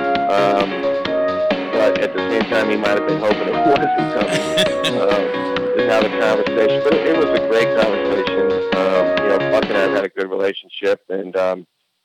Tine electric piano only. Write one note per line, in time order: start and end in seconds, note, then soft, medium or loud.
0.00 0.22 C#4 medium
0.00 0.22 F4 medium
0.00 0.22 G#4 medium
0.00 0.22 C#5 medium
0.38 0.60 C#4 medium
0.38 0.60 F4 medium
0.38 0.60 G#4 medium
0.38 0.60 C#5 medium
0.71 0.94 C#4 medium
0.71 0.94 F4 medium
0.71 0.94 G#4 medium
0.71 0.94 C#5 medium
1.05 1.35 C#4 medium
1.05 1.35 F#4 medium
1.05 1.35 A#4 medium
1.05 1.35 C#5 medium
1.50 1.65 C#4 medium
1.50 1.65 F#4 medium
1.50 1.65 A#4 medium
1.50 1.65 C#5 medium
1.73 2.03 C#4 medium
1.73 2.02 F#4 medium
1.73 2.02 A#4 medium
1.73 2.03 D#5 medium
2.18 2.40 C#4 medium
2.18 2.40 F#4 medium
2.18 2.40 A#4 medium
2.18 2.40 C#5 medium
2.52 2.74 C#4 medium
2.52 2.74 F#4 medium
2.52 2.74 A#4 medium
2.52 2.74 C#5 medium
2.86 3.15 D#4 medium
2.86 3.15 F#4 medium
2.86 3.15 A#4 medium
2.86 3.15 D#5 medium
3.31 3.46 D#4 medium
3.31 3.46 F#4 medium
3.31 3.46 A#4 medium
3.31 3.46 D#5 loud
3.53 3.83 D#4 medium
3.53 3.83 F#4 medium
3.53 3.83 A#4 medium
3.53 3.83 D#5 medium
3.98 4.21 D#4 medium
3.98 4.21 F#4 medium
3.98 4.21 A#4 medium
3.98 4.21 D#5 medium
4.32 4.54 D#4 medium
4.32 4.54 F#4 medium
4.32 4.54 A#4 medium
4.32 4.54 D#5 medium
4.66 4.96 C#4 medium
4.66 4.96 F#4 medium
4.66 4.96 B4 medium
4.66 4.96 C#5 medium
5.11 5.26 C#4 medium
5.11 5.26 F#4 medium
5.11 5.26 B4 medium
5.11 5.26 C#5 medium
5.34 5.63 C#4 medium
5.34 5.63 F#4 medium
5.34 5.63 B4 medium
5.34 5.63 C#5 medium
5.79 6.01 C#4 medium
5.79 6.01 F#4 medium
5.79 6.01 B4 medium
5.79 6.01 C#5 medium
6.13 6.35 C#4 medium
6.13 6.35 F#4 medium
6.13 6.35 B4 medium
6.13 6.35 C#5 medium
6.47 6.76 C#4 medium
6.47 6.76 F4 medium
6.47 6.76 G#4 medium
6.47 6.76 C#5 medium
6.92 7.07 C#4 medium
6.92 7.07 F4 medium
6.92 7.07 G#4 medium
6.92 7.07 A#4 medium
7.14 7.44 C#4 medium
7.14 7.44 F4 medium
7.14 7.44 G#4 medium
7.14 7.44 C#5 medium
7.59 7.82 C#4 medium
7.59 7.82 F4 medium
7.59 7.82 G#4 medium
7.59 7.82 C#5 medium
7.93 8.15 C#4 medium
7.93 8.15 F4 medium
7.93 8.15 G#4 medium
7.93 8.15 C#5 medium
8.27 8.57 C#4 medium
8.27 8.57 F#4 medium
8.27 8.57 A#4 medium
8.27 8.57 C#5 medium
8.72 8.87 C#4 medium
8.72 8.87 F#4 medium
8.72 8.87 A#4 medium
8.72 8.87 C#5 medium
8.95 9.16 C#4 medium
8.95 9.17 F#4 medium
8.95 9.17 A#4 medium
8.95 9.16 C#5 medium
9.17 9.35 C#4 medium
9.17 9.35 F4 medium
9.17 9.35 G#4 medium
9.17 9.35 C#5 medium
9.40 9.62 C#4 medium
9.40 9.62 F4 medium
9.40 9.62 G#4 medium
9.40 9.62 C#5 medium
9.74 9.96 C#4 medium
9.74 9.96 F4 medium
9.74 9.96 G#4 medium
9.74 9.96 C#5 loud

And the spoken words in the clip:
Um, but at the same time, he might have been hoping it wasn't coming. um, is how the conversation, but it, it was a great conversation. Um, you know, Buck and I have had a good relationship, and um,